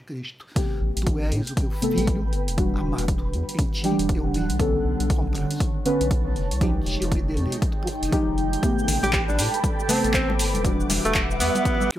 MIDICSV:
0, 0, Header, 1, 8, 480
1, 0, Start_track
1, 0, Tempo, 504202
1, 535, Time_signature, 4, 2, 24, 8
1, 11337, End_track
2, 0, Start_track
2, 0, Title_t, "String machine"
2, 0, Program_c, 0, 50
2, 8216, Note_on_c, 0, 71, 82
2, 8216, Note_on_c, 0, 86, 85
2, 11337, Note_off_c, 0, 71, 0
2, 11337, Note_off_c, 0, 86, 0
2, 11337, End_track
3, 0, Start_track
3, 0, Title_t, "String machine"
3, 0, Program_c, 1, 50
3, 8215, Note_on_c, 1, 69, 80
3, 8215, Note_on_c, 1, 79, 76
3, 8215, Note_on_c, 1, 81, 91
3, 8215, Note_on_c, 1, 83, 70
3, 10116, Note_off_c, 1, 69, 0
3, 10116, Note_off_c, 1, 79, 0
3, 10116, Note_off_c, 1, 81, 0
3, 10116, Note_off_c, 1, 83, 0
3, 10134, Note_on_c, 1, 55, 79
3, 10135, Note_on_c, 1, 76, 74
3, 10135, Note_on_c, 1, 78, 76
3, 11337, Note_off_c, 1, 55, 0
3, 11337, Note_off_c, 1, 76, 0
3, 11337, Note_off_c, 1, 78, 0
3, 11337, End_track
4, 0, Start_track
4, 0, Title_t, "Ambient pad"
4, 0, Program_c, 2, 92
4, 651, Note_on_c, 2, 79, 82
4, 767, Note_on_c, 2, 71, 76
4, 2455, Note_on_c, 2, 50, 79
4, 2456, Note_off_c, 2, 79, 0
4, 2602, Note_on_c, 2, 55, 80
4, 3063, Note_on_c, 2, 78, 67
4, 3235, Note_off_c, 2, 71, 0
4, 4375, Note_off_c, 2, 55, 0
4, 4601, Note_on_c, 2, 73, 88
4, 5058, Note_off_c, 2, 78, 0
4, 6055, Note_off_c, 2, 50, 0
4, 6055, Note_on_c, 2, 63, 71
4, 6056, Note_off_c, 2, 73, 0
4, 6181, Note_on_c, 2, 56, 82
4, 6209, Note_on_c, 2, 79, 82
4, 8215, Note_off_c, 2, 56, 0
4, 8215, Note_off_c, 2, 63, 0
4, 10135, Note_on_c, 2, 50, 82
4, 10136, Note_off_c, 2, 79, 0
4, 10374, Note_on_c, 2, 55, 81
4, 10689, Note_on_c, 2, 78, 87
4, 11337, Note_off_c, 2, 50, 0
4, 11337, Note_off_c, 2, 55, 0
4, 11337, Note_off_c, 2, 78, 0
4, 11337, End_track
5, 0, Start_track
5, 0, Title_t, "Alto saxophone"
5, 0, Program_c, 3, 65
5, 8600, Note_on_c, 3, 67, 88
5, 8661, Note_off_c, 3, 67, 0
5, 8694, Note_on_c, 3, 67, 70
5, 8788, Note_off_c, 3, 67, 0
5, 8839, Note_on_c, 3, 62, 82
5, 8974, Note_off_c, 3, 62, 0
5, 9414, Note_on_c, 3, 60, 87
5, 9532, Note_off_c, 3, 60, 0
5, 9654, Note_on_c, 3, 60, 89
5, 9826, Note_off_c, 3, 60, 0
5, 10521, Note_on_c, 3, 57, 89
5, 10655, Note_off_c, 3, 57, 0
5, 10855, Note_on_c, 3, 59, 91
5, 11337, Note_off_c, 3, 59, 0
5, 11337, End_track
6, 0, Start_track
6, 0, Title_t, "Synth stab"
6, 0, Program_c, 4, 62
6, 525, Note_on_c, 4, 48, 68
6, 532, Note_on_c, 4, 57, 65
6, 538, Note_on_c, 4, 59, 64
6, 545, Note_on_c, 4, 67, 80
6, 1708, Note_off_c, 4, 48, 0
6, 1711, Note_off_c, 4, 57, 0
6, 1714, Note_off_c, 4, 59, 0
6, 1718, Note_off_c, 4, 67, 0
6, 1725, Note_on_c, 4, 48, 86
6, 1731, Note_on_c, 4, 57, 78
6, 1738, Note_on_c, 4, 59, 85
6, 1745, Note_on_c, 4, 69, 94
6, 2428, Note_off_c, 4, 48, 0
6, 2431, Note_off_c, 4, 57, 0
6, 2434, Note_off_c, 4, 59, 0
6, 2438, Note_off_c, 4, 69, 0
6, 2445, Note_on_c, 4, 52, 72
6, 2451, Note_on_c, 4, 55, 67
6, 2458, Note_on_c, 4, 62, 68
6, 2465, Note_on_c, 4, 66, 80
6, 3628, Note_off_c, 4, 52, 0
6, 3631, Note_off_c, 4, 55, 0
6, 3634, Note_off_c, 4, 62, 0
6, 3638, Note_off_c, 4, 66, 0
6, 3645, Note_on_c, 4, 52, 89
6, 3652, Note_on_c, 4, 55, 85
6, 3658, Note_on_c, 4, 62, 85
6, 3665, Note_on_c, 4, 67, 100
6, 4348, Note_off_c, 4, 52, 0
6, 4351, Note_off_c, 4, 55, 0
6, 4354, Note_off_c, 4, 62, 0
6, 4358, Note_off_c, 4, 67, 0
6, 4366, Note_on_c, 4, 50, 73
6, 4372, Note_on_c, 4, 59, 65
6, 4379, Note_on_c, 4, 61, 65
6, 4385, Note_on_c, 4, 69, 78
6, 5548, Note_off_c, 4, 50, 0
6, 5551, Note_off_c, 4, 59, 0
6, 5555, Note_off_c, 4, 61, 0
6, 5558, Note_off_c, 4, 69, 0
6, 5570, Note_on_c, 4, 50, 88
6, 5573, Note_on_c, 4, 59, 84
6, 5577, Note_on_c, 4, 61, 85
6, 5580, Note_on_c, 4, 71, 97
6, 6041, Note_off_c, 4, 50, 0
6, 6043, Note_off_c, 4, 59, 0
6, 6045, Note_off_c, 4, 61, 0
6, 6047, Note_off_c, 4, 71, 0
6, 6285, Note_on_c, 4, 53, 72
6, 6292, Note_on_c, 4, 56, 66
6, 6298, Note_on_c, 4, 63, 67
6, 6305, Note_on_c, 4, 67, 80
6, 7468, Note_off_c, 4, 53, 0
6, 7471, Note_off_c, 4, 56, 0
6, 7474, Note_off_c, 4, 63, 0
6, 7478, Note_off_c, 4, 67, 0
6, 7730, Note_on_c, 4, 53, 88
6, 7733, Note_on_c, 4, 56, 79
6, 7736, Note_on_c, 4, 63, 80
6, 7739, Note_on_c, 4, 67, 96
6, 8190, Note_off_c, 4, 53, 0
6, 8192, Note_off_c, 4, 56, 0
6, 8193, Note_off_c, 4, 63, 0
6, 8195, Note_off_c, 4, 67, 0
6, 8205, Note_on_c, 4, 48, 73
6, 8212, Note_on_c, 4, 57, 68
6, 8218, Note_on_c, 4, 59, 67
6, 8225, Note_on_c, 4, 67, 75
6, 9388, Note_off_c, 4, 48, 0
6, 9391, Note_off_c, 4, 57, 0
6, 9394, Note_off_c, 4, 59, 0
6, 9398, Note_off_c, 4, 67, 0
6, 9405, Note_on_c, 4, 48, 91
6, 9412, Note_on_c, 4, 57, 85
6, 9418, Note_on_c, 4, 59, 83
6, 9425, Note_on_c, 4, 69, 99
6, 10108, Note_off_c, 4, 48, 0
6, 10111, Note_off_c, 4, 57, 0
6, 10114, Note_off_c, 4, 59, 0
6, 10118, Note_off_c, 4, 69, 0
6, 10125, Note_on_c, 4, 52, 72
6, 10132, Note_on_c, 4, 55, 68
6, 10138, Note_on_c, 4, 62, 66
6, 10145, Note_on_c, 4, 66, 81
6, 11308, Note_off_c, 4, 52, 0
6, 11311, Note_off_c, 4, 55, 0
6, 11314, Note_off_c, 4, 62, 0
6, 11318, Note_off_c, 4, 66, 0
6, 11337, End_track
7, 0, Start_track
7, 0, Title_t, "Analog synth bass"
7, 0, Program_c, 5, 38
7, 774, Note_on_c, 5, 33, 99
7, 869, Note_off_c, 5, 33, 0
7, 921, Note_on_c, 5, 33, 94
7, 1255, Note_on_c, 5, 45, 80
7, 1269, Note_off_c, 5, 33, 0
7, 1349, Note_off_c, 5, 45, 0
7, 1881, Note_on_c, 5, 33, 77
7, 2215, Note_on_c, 5, 31, 80
7, 2229, Note_off_c, 5, 33, 0
7, 2361, Note_on_c, 5, 28, 93
7, 2375, Note_off_c, 5, 31, 0
7, 2642, Note_off_c, 5, 28, 0
7, 2695, Note_on_c, 5, 28, 99
7, 2789, Note_off_c, 5, 28, 0
7, 2841, Note_on_c, 5, 28, 96
7, 3175, Note_on_c, 5, 40, 76
7, 3190, Note_off_c, 5, 28, 0
7, 3270, Note_off_c, 5, 40, 0
7, 3802, Note_on_c, 5, 28, 82
7, 4135, Note_on_c, 5, 26, 80
7, 4149, Note_off_c, 5, 28, 0
7, 4281, Note_on_c, 5, 35, 93
7, 4295, Note_off_c, 5, 26, 0
7, 4562, Note_off_c, 5, 35, 0
7, 4615, Note_on_c, 5, 35, 98
7, 4709, Note_off_c, 5, 35, 0
7, 4762, Note_on_c, 5, 35, 99
7, 5095, Note_on_c, 5, 30, 78
7, 5109, Note_off_c, 5, 35, 0
7, 5189, Note_off_c, 5, 30, 0
7, 5721, Note_on_c, 5, 35, 80
7, 6055, Note_on_c, 5, 29, 82
7, 6069, Note_off_c, 5, 35, 0
7, 6201, Note_on_c, 5, 36, 91
7, 6216, Note_off_c, 5, 29, 0
7, 6482, Note_off_c, 5, 36, 0
7, 6535, Note_on_c, 5, 29, 101
7, 6629, Note_off_c, 5, 29, 0
7, 6681, Note_on_c, 5, 29, 95
7, 7015, Note_on_c, 5, 41, 80
7, 7029, Note_off_c, 5, 29, 0
7, 7109, Note_off_c, 5, 41, 0
7, 7641, Note_on_c, 5, 29, 83
7, 7702, Note_off_c, 5, 29, 0
7, 7881, Note_on_c, 5, 29, 86
7, 8162, Note_off_c, 5, 29, 0
7, 8455, Note_on_c, 5, 33, 98
7, 8550, Note_off_c, 5, 33, 0
7, 8601, Note_on_c, 5, 33, 98
7, 8936, Note_on_c, 5, 45, 75
7, 8950, Note_off_c, 5, 33, 0
7, 9030, Note_off_c, 5, 45, 0
7, 9561, Note_on_c, 5, 33, 77
7, 9895, Note_on_c, 5, 31, 81
7, 9909, Note_off_c, 5, 33, 0
7, 10041, Note_on_c, 5, 28, 91
7, 10055, Note_off_c, 5, 31, 0
7, 10322, Note_off_c, 5, 28, 0
7, 10375, Note_on_c, 5, 28, 100
7, 10469, Note_off_c, 5, 28, 0
7, 10522, Note_on_c, 5, 28, 96
7, 10855, Note_on_c, 5, 40, 77
7, 10869, Note_off_c, 5, 28, 0
7, 10949, Note_off_c, 5, 40, 0
7, 11337, End_track
8, 0, Start_track
8, 0, Title_t, "Drums"
8, 535, Note_on_c, 9, 36, 108
8, 535, Note_on_c, 9, 42, 61
8, 630, Note_off_c, 9, 36, 0
8, 630, Note_off_c, 9, 42, 0
8, 921, Note_on_c, 9, 42, 52
8, 1015, Note_off_c, 9, 42, 0
8, 1015, Note_on_c, 9, 36, 100
8, 1015, Note_on_c, 9, 42, 65
8, 1110, Note_off_c, 9, 36, 0
8, 1110, Note_off_c, 9, 42, 0
8, 1255, Note_on_c, 9, 42, 38
8, 1350, Note_off_c, 9, 42, 0
8, 1401, Note_on_c, 9, 42, 54
8, 1495, Note_off_c, 9, 42, 0
8, 1495, Note_on_c, 9, 36, 113
8, 1495, Note_on_c, 9, 42, 66
8, 1590, Note_off_c, 9, 36, 0
8, 1590, Note_off_c, 9, 42, 0
8, 1735, Note_on_c, 9, 42, 63
8, 1830, Note_off_c, 9, 42, 0
8, 1882, Note_on_c, 9, 42, 51
8, 1975, Note_off_c, 9, 42, 0
8, 1975, Note_on_c, 9, 36, 98
8, 1975, Note_on_c, 9, 42, 65
8, 2070, Note_off_c, 9, 36, 0
8, 2070, Note_off_c, 9, 42, 0
8, 2215, Note_on_c, 9, 42, 36
8, 2311, Note_off_c, 9, 42, 0
8, 2361, Note_on_c, 9, 42, 51
8, 2454, Note_off_c, 9, 42, 0
8, 2454, Note_on_c, 9, 42, 61
8, 2455, Note_on_c, 9, 36, 119
8, 2550, Note_off_c, 9, 36, 0
8, 2550, Note_off_c, 9, 42, 0
8, 2841, Note_on_c, 9, 42, 52
8, 2934, Note_off_c, 9, 42, 0
8, 2934, Note_on_c, 9, 42, 64
8, 2935, Note_on_c, 9, 36, 102
8, 3030, Note_off_c, 9, 36, 0
8, 3030, Note_off_c, 9, 42, 0
8, 3175, Note_on_c, 9, 42, 36
8, 3270, Note_off_c, 9, 42, 0
8, 3320, Note_on_c, 9, 42, 52
8, 3414, Note_off_c, 9, 42, 0
8, 3414, Note_on_c, 9, 42, 62
8, 3415, Note_on_c, 9, 36, 115
8, 3509, Note_off_c, 9, 42, 0
8, 3510, Note_off_c, 9, 36, 0
8, 3654, Note_on_c, 9, 42, 59
8, 3750, Note_off_c, 9, 42, 0
8, 3801, Note_on_c, 9, 42, 49
8, 3895, Note_off_c, 9, 42, 0
8, 3895, Note_on_c, 9, 36, 104
8, 3895, Note_on_c, 9, 42, 60
8, 3990, Note_off_c, 9, 36, 0
8, 3990, Note_off_c, 9, 42, 0
8, 4135, Note_on_c, 9, 42, 35
8, 4230, Note_off_c, 9, 42, 0
8, 4281, Note_on_c, 9, 42, 51
8, 4375, Note_off_c, 9, 42, 0
8, 4375, Note_on_c, 9, 36, 113
8, 4375, Note_on_c, 9, 42, 61
8, 4470, Note_off_c, 9, 36, 0
8, 4470, Note_off_c, 9, 42, 0
8, 4761, Note_on_c, 9, 42, 49
8, 4855, Note_off_c, 9, 42, 0
8, 4855, Note_on_c, 9, 36, 104
8, 4855, Note_on_c, 9, 42, 62
8, 4950, Note_off_c, 9, 36, 0
8, 4950, Note_off_c, 9, 42, 0
8, 5095, Note_on_c, 9, 42, 35
8, 5190, Note_off_c, 9, 42, 0
8, 5241, Note_on_c, 9, 42, 50
8, 5335, Note_off_c, 9, 42, 0
8, 5335, Note_on_c, 9, 36, 120
8, 5335, Note_on_c, 9, 42, 58
8, 5430, Note_off_c, 9, 36, 0
8, 5430, Note_off_c, 9, 42, 0
8, 5575, Note_on_c, 9, 42, 62
8, 5670, Note_off_c, 9, 42, 0
8, 5720, Note_on_c, 9, 42, 49
8, 5815, Note_off_c, 9, 42, 0
8, 5815, Note_on_c, 9, 36, 109
8, 5815, Note_on_c, 9, 42, 59
8, 5910, Note_off_c, 9, 36, 0
8, 5910, Note_off_c, 9, 42, 0
8, 6054, Note_on_c, 9, 42, 34
8, 6150, Note_off_c, 9, 42, 0
8, 6201, Note_on_c, 9, 42, 46
8, 6294, Note_off_c, 9, 42, 0
8, 6294, Note_on_c, 9, 42, 57
8, 6295, Note_on_c, 9, 36, 119
8, 6390, Note_off_c, 9, 36, 0
8, 6390, Note_off_c, 9, 42, 0
8, 6535, Note_on_c, 9, 42, 33
8, 6630, Note_off_c, 9, 42, 0
8, 6681, Note_on_c, 9, 42, 50
8, 6775, Note_off_c, 9, 42, 0
8, 6775, Note_on_c, 9, 36, 102
8, 6775, Note_on_c, 9, 42, 61
8, 6870, Note_off_c, 9, 36, 0
8, 6870, Note_off_c, 9, 42, 0
8, 7016, Note_on_c, 9, 42, 36
8, 7111, Note_off_c, 9, 42, 0
8, 7161, Note_on_c, 9, 42, 50
8, 7255, Note_off_c, 9, 42, 0
8, 7255, Note_on_c, 9, 36, 121
8, 7255, Note_on_c, 9, 42, 62
8, 7350, Note_off_c, 9, 36, 0
8, 7350, Note_off_c, 9, 42, 0
8, 7495, Note_on_c, 9, 42, 57
8, 7590, Note_off_c, 9, 42, 0
8, 7642, Note_on_c, 9, 42, 49
8, 7735, Note_on_c, 9, 36, 105
8, 7736, Note_off_c, 9, 42, 0
8, 7736, Note_on_c, 9, 42, 62
8, 7830, Note_off_c, 9, 36, 0
8, 7831, Note_off_c, 9, 42, 0
8, 7976, Note_on_c, 9, 42, 35
8, 8071, Note_off_c, 9, 42, 0
8, 8122, Note_on_c, 9, 42, 48
8, 8215, Note_on_c, 9, 36, 115
8, 8216, Note_off_c, 9, 42, 0
8, 8216, Note_on_c, 9, 42, 59
8, 8217, Note_on_c, 9, 62, 47
8, 8221, Note_on_c, 9, 69, 43
8, 8310, Note_off_c, 9, 36, 0
8, 8311, Note_off_c, 9, 42, 0
8, 8312, Note_off_c, 9, 62, 0
8, 8316, Note_off_c, 9, 69, 0
8, 8367, Note_on_c, 9, 69, 29
8, 8452, Note_on_c, 9, 64, 81
8, 8455, Note_on_c, 9, 46, 100
8, 8460, Note_off_c, 9, 69, 0
8, 8460, Note_on_c, 9, 69, 76
8, 8547, Note_off_c, 9, 64, 0
8, 8551, Note_off_c, 9, 46, 0
8, 8555, Note_off_c, 9, 69, 0
8, 8595, Note_on_c, 9, 62, 74
8, 8602, Note_on_c, 9, 42, 50
8, 8607, Note_on_c, 9, 69, 31
8, 8691, Note_off_c, 9, 62, 0
8, 8691, Note_on_c, 9, 39, 112
8, 8695, Note_on_c, 9, 36, 102
8, 8696, Note_off_c, 9, 42, 0
8, 8696, Note_on_c, 9, 42, 59
8, 8701, Note_off_c, 9, 69, 0
8, 8701, Note_on_c, 9, 69, 42
8, 8787, Note_off_c, 9, 39, 0
8, 8790, Note_off_c, 9, 36, 0
8, 8791, Note_off_c, 9, 42, 0
8, 8796, Note_off_c, 9, 69, 0
8, 8838, Note_on_c, 9, 62, 47
8, 8847, Note_on_c, 9, 69, 29
8, 8933, Note_off_c, 9, 62, 0
8, 8936, Note_on_c, 9, 46, 92
8, 8941, Note_off_c, 9, 69, 0
8, 8941, Note_on_c, 9, 69, 79
8, 9031, Note_off_c, 9, 46, 0
8, 9036, Note_off_c, 9, 69, 0
8, 9082, Note_on_c, 9, 42, 49
8, 9087, Note_on_c, 9, 69, 33
8, 9175, Note_off_c, 9, 42, 0
8, 9175, Note_on_c, 9, 36, 114
8, 9175, Note_on_c, 9, 42, 61
8, 9175, Note_on_c, 9, 62, 62
8, 9180, Note_off_c, 9, 69, 0
8, 9180, Note_on_c, 9, 69, 44
8, 9270, Note_off_c, 9, 36, 0
8, 9270, Note_off_c, 9, 62, 0
8, 9271, Note_off_c, 9, 42, 0
8, 9275, Note_off_c, 9, 69, 0
8, 9326, Note_on_c, 9, 69, 33
8, 9414, Note_on_c, 9, 62, 48
8, 9415, Note_on_c, 9, 46, 106
8, 9419, Note_off_c, 9, 69, 0
8, 9419, Note_on_c, 9, 64, 70
8, 9419, Note_on_c, 9, 69, 80
8, 9510, Note_off_c, 9, 46, 0
8, 9510, Note_off_c, 9, 62, 0
8, 9514, Note_off_c, 9, 64, 0
8, 9515, Note_off_c, 9, 69, 0
8, 9562, Note_on_c, 9, 42, 49
8, 9566, Note_on_c, 9, 69, 33
8, 9651, Note_on_c, 9, 39, 111
8, 9655, Note_off_c, 9, 42, 0
8, 9655, Note_on_c, 9, 36, 100
8, 9655, Note_on_c, 9, 42, 61
8, 9660, Note_off_c, 9, 69, 0
8, 9660, Note_on_c, 9, 69, 46
8, 9746, Note_off_c, 9, 39, 0
8, 9750, Note_off_c, 9, 36, 0
8, 9750, Note_off_c, 9, 42, 0
8, 9755, Note_off_c, 9, 69, 0
8, 9804, Note_on_c, 9, 62, 75
8, 9895, Note_on_c, 9, 46, 90
8, 9899, Note_off_c, 9, 62, 0
8, 9899, Note_on_c, 9, 69, 75
8, 9990, Note_off_c, 9, 46, 0
8, 9994, Note_off_c, 9, 69, 0
8, 10033, Note_on_c, 9, 62, 48
8, 10038, Note_on_c, 9, 63, 64
8, 10041, Note_on_c, 9, 42, 49
8, 10046, Note_on_c, 9, 69, 33
8, 10128, Note_off_c, 9, 62, 0
8, 10133, Note_off_c, 9, 63, 0
8, 10135, Note_off_c, 9, 42, 0
8, 10135, Note_on_c, 9, 36, 109
8, 10135, Note_on_c, 9, 42, 60
8, 10139, Note_off_c, 9, 69, 0
8, 10139, Note_on_c, 9, 69, 46
8, 10230, Note_off_c, 9, 36, 0
8, 10230, Note_off_c, 9, 42, 0
8, 10235, Note_off_c, 9, 69, 0
8, 10286, Note_on_c, 9, 69, 30
8, 10374, Note_on_c, 9, 64, 90
8, 10375, Note_on_c, 9, 46, 100
8, 10377, Note_on_c, 9, 62, 82
8, 10379, Note_off_c, 9, 69, 0
8, 10379, Note_on_c, 9, 69, 82
8, 10469, Note_off_c, 9, 64, 0
8, 10470, Note_off_c, 9, 46, 0
8, 10472, Note_off_c, 9, 62, 0
8, 10474, Note_off_c, 9, 69, 0
8, 10521, Note_on_c, 9, 42, 50
8, 10525, Note_on_c, 9, 69, 34
8, 10610, Note_on_c, 9, 39, 114
8, 10611, Note_on_c, 9, 62, 54
8, 10615, Note_off_c, 9, 42, 0
8, 10615, Note_on_c, 9, 36, 94
8, 10615, Note_on_c, 9, 42, 61
8, 10619, Note_off_c, 9, 69, 0
8, 10619, Note_on_c, 9, 69, 48
8, 10705, Note_off_c, 9, 39, 0
8, 10707, Note_off_c, 9, 62, 0
8, 10710, Note_off_c, 9, 36, 0
8, 10710, Note_off_c, 9, 42, 0
8, 10714, Note_off_c, 9, 69, 0
8, 10766, Note_on_c, 9, 69, 33
8, 10855, Note_on_c, 9, 46, 89
8, 10859, Note_off_c, 9, 69, 0
8, 10859, Note_on_c, 9, 69, 79
8, 10950, Note_off_c, 9, 46, 0
8, 10955, Note_off_c, 9, 69, 0
8, 10995, Note_on_c, 9, 62, 71
8, 11001, Note_on_c, 9, 42, 51
8, 11006, Note_on_c, 9, 69, 34
8, 11091, Note_off_c, 9, 62, 0
8, 11094, Note_off_c, 9, 42, 0
8, 11094, Note_on_c, 9, 42, 65
8, 11095, Note_on_c, 9, 36, 115
8, 11099, Note_off_c, 9, 69, 0
8, 11099, Note_on_c, 9, 69, 44
8, 11190, Note_off_c, 9, 36, 0
8, 11190, Note_off_c, 9, 42, 0
8, 11194, Note_off_c, 9, 69, 0
8, 11237, Note_on_c, 9, 62, 50
8, 11242, Note_on_c, 9, 63, 59
8, 11245, Note_on_c, 9, 69, 33
8, 11332, Note_off_c, 9, 62, 0
8, 11337, Note_off_c, 9, 63, 0
8, 11337, Note_off_c, 9, 69, 0
8, 11337, End_track
0, 0, End_of_file